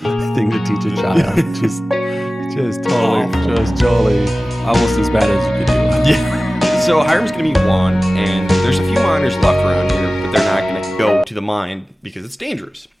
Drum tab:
CC |----------------|x---------------|----------------|
HH |----------------|--xxx-x-xxx-x-x-|x-xxx-x-x-x-x-x-|
SD |------------o---|----o-------o---|----o-------o---|
T2 |--------------o-|----------------|----------------|
FT |---------------o|----------------|----------------|
BD |----------------|o-------o-------|o-------o-o-----|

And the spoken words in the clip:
thing to teach a child. just just totally Awful. just totally almost as bad as you could do. Yeah. So Hiram's gonna meet Juan, and there's a few miners left around here, but they're not gonna go to the mine because it's dangerous.